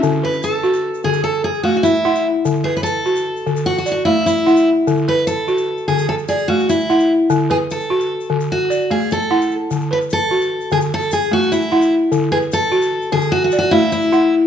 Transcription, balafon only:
<<
  \new Staff \with { instrumentName = "Balafon" } { \time 12/8 \key d \lydian \tempo 4. = 99 cis'16 r16 b'4. r2. fis''4~ | fis''8 b'4. r4. d''4. fis''4~ | fis''8 b'4. r4. d''4. fis''4~ | fis''8 b'4. r4. d''4. fis''4~ |
fis''8 b'4. r2. fis''4~ | fis''8 b'4. r4. d''4. fis''4 | }
  \new Staff \with { instrumentName = "Balafon" } { \time 12/8 \key d \lydian d4 r8 fis'4 d8 r4 a4 e'4 | d4 r8 fis'4 d8 r4 a4 e'4 | d4 r8 fis'4 d8 r4 a4 e'4 | d4 r8 fis'4 d8 r4 a4 e'4 |
d4 r8 fis'4 d8 r4 a4 e'4 | d4 r8 fis'4 d8 r4 a4 e'4 | }
>>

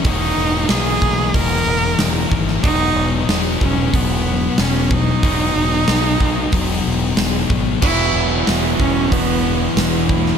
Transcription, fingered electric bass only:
\new Staff \with { instrumentName = "Fingered electric bass" } { \clef bass \time 4/4 \key b \major \tempo 4 = 92 e,,8 e,,8 b,,8 b,,8 e,,8 e,,8 e,,8 gis,,8 | e,,8 e,,8 e,,8 e,,8 e,,4 e,,4 | e,,8 e,,8 b,,8 b,,8 e,,8 e,,8 e,,8 gis,,8 | e,,8 e,,8 e,,8 e,,8 e,,4 e,,4 | }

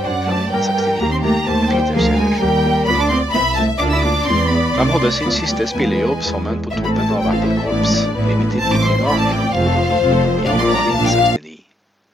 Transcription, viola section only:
\new Staff \with { instrumentName = "Viola section" } { \time 2/4 \key ees \lydian \tempo 4 = 127 <d' c''>8 <d' c''>8 <bes bes'>8 <bes bes'>8 | <bes g'>8 <bes g'>8 <bes g'>8 <bes g'>8 | <bes aes'>8 <bes aes'>8 <bes g'>8 <bes g'>8 | \key a \minor <b f'>8 <b f'>8 <c' e'>8 <c' e'>8 |
<bes f'>8 <bes f'>8 <gis e'>8 <gis e'>8 | <a e'>8 <a e'>8 <b f'>8 <b f'>8 | <b e'>8 <b e'>8 <b e'>8 <b e'>8 | <a e'>16 <c' a'>16 <a e'>16 <c' a'>16 <a e'>16 <c' a'>16 <a e'>16 <c' a'>16 |
<b e'>16 <gis d'>16 <b e'>16 <gis d'>16 <b e'>16 <gis d'>16 <b e'>16 <gis d'>16 | <c' e'>16 <a c'>16 <c' e'>16 <a c'>16 <c' e'>16 <a c'>16 <c' e'>16 <a c'>16 | <c' f'>16 <a a'>16 <c' f'>16 <a a'>16 <c' f'>16 <a a'>16 <c' f'>16 <a a'>16 | \key bes \lydian <f d'>16 <bes f'>16 <f d'>16 <bes f'>16 <f d'>16 <bes f'>16 <f d'>16 <bes f'>16 | }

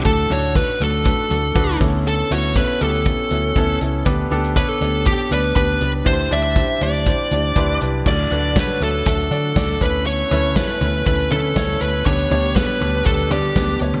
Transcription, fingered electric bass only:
\new Staff \with { instrumentName = "Fingered electric bass" } { \clef bass \time 4/4 \key d \major \tempo 4 = 120 d,8 d,8. r16 d,8. r16 d,8 d,8 d,8~ | d,8 d,8. r16 d,8. r16 d,8 d,8 cis,8 | d,8 d,8. r16 d,8. r16 d,8 d,8 cis,8 | d,8 d,8. r16 d,8. r16 d,8 d,8 c,8 |
d,8 d,8. r16 d,8 d,8 d8 d,8 d,8~ | d,8 d,8. r16 d,8 d,8 d8 d,8 d,8 | d,8 d,8. r16 d,8 d,8 d8 d,8 d,8 | }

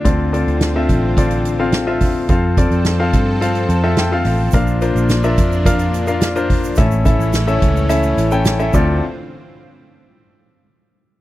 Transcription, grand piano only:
<<
  \new Staff \with { instrumentName = "Grand piano" } { \time 4/4 \key d \minor \tempo 4 = 107 <c' f' a' d''>8 <c' f' a' d''>8. <c' f' a' e''>8. <c' f' a' d''>8. <c' f' a' f''>8 <c' f' a' e''>8. | <c' f' a' f''>8 <c' f' a' d''>8. <c' f' a' f''>8. <c' f' a' f''>8. <c' f' a' e''>8 <c' f' a' f''>8. | <d' f' bes' f''>8 <d' f' bes' c''>8. <d' f' bes' e''>8. <d' f' bes' f''>8. <d' f' bes' f''>8 <d' f' bes' c''>8. | <cis' e' a' e''>8 <cis' e' a' e''>8. <cis' e' a' e''>8. <cis' e' a' e''>8. <cis' e' a' g''>8 <cis' e' a' e''>16 <c' f' a' d''>8 |
r1 | }
  \new Staff \with { instrumentName = "Grand piano" } { \clef bass \time 4/4 \key d \minor d4. r2 r8 | r2 r8 a''8 g''8 f''8 | bes,4. r2 r8 | a,4. r2 d,8 |
r1 | }
>>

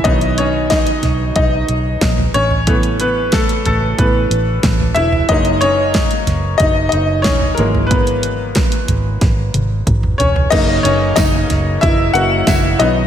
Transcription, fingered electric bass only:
\new Staff \with { instrumentName = "Fingered electric bass" } { \clef bass \time 4/4 \key fis \mixolydian \tempo 4 = 92 b,,4~ b,,16 r16 b,,8 b,,8 b,,8 ais,,8 a,,8~ | a,,4~ a,,16 r16 a,,8 a,,8 a,,8 a,,8 e,,8 | fis,,4~ fis,,16 r16 fis,,8 fis,,8 fis,,8 e,,8 gis,,8~ | gis,,4~ gis,,16 r16 gis,,8 gis,,8 gis,,8 gis,,8 e,,8 |
fis,,8 fis,,8 fis,,8 fis,,8 fis,,8 fis,,8 fis,,8 b,,8 | }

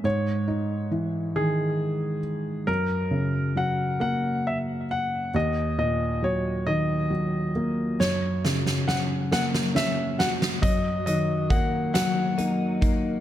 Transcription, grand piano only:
\new Staff \with { instrumentName = "Grand piano" } { \time 6/8 \key dis \phrygian \tempo 4. = 45 cis''4 r8 gis'4. | ais'4 fis''8 fis''8 e''8 fis''8 | dis''8 dis''8 cis''8 dis''4. | cis''4 fis''8 fis''8 e''8 fis''8 |
dis''8 dis''8 fis''8 fis''4. | }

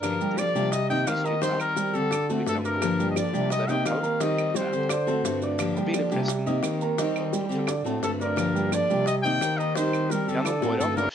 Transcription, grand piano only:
\new Staff \with { instrumentName = "Grand piano" } { \time 4/4 \key g \minor \tempo 4 = 173 r8 <g g' g''>8 <d d' d''>8 <g g' g''>4 <ees' ees'' ees'''>4 <bes bes' bes''>8 | <ees ees' ees''>4 <g g' g''>4 <d' d'' d'''>8 <a a' a''>4 <d' d'' d'''>8~ | <d' d'' d'''>8 <g g' g''>8 <d d' d''>8 <g g' g''>4 <ees' ees'' ees'''>4 <bes bes' bes''>8 | <ees ees' ees''>4 <g g' g''>4 <d' d'' d'''>8 <a a' a''>4 <d' d'' d'''>8~ |
<d' d'' d'''>8 <g g' g''>8 <d d' d''>8 <g g' g''>4 <ees' ees'' ees'''>4 <bes bes' bes''>8 | <ees ees' ees''>4 <g g' g''>4 <d' d'' d'''>8 <a a' a''>4 <d' d'' d'''>8~ | <d' d'' d'''>8 <g g' g''>8 <d d' d''>8 <g g' g''>4 <ees' ees'' ees'''>4 <bes bes' bes''>8 | <ees ees' ees''>4 <g g' g''>4 <d' d'' d'''>8 <a a' a''>4 <d' d'' d'''>8 | }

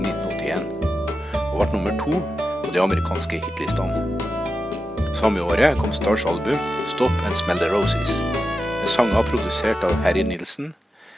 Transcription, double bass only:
\new Staff \with { instrumentName = "Double bass" } { \clef bass \time 4/4 \key d \major \tempo 4 = 116 a,,4. d,4 cis,8 d,4~ | d,4. e,4. a,,4~ | a,,4. d,4 cis,8 d,4~ | d,4. e,4. a,,4~ |
a,,4. d,4. d,4 | }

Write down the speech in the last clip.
1981, og ble nummer to på de amerikanske hitlistene. Samme året kom Stars album 'Stop and Smell the Roses', med sanger produsert av Harry Nilsen,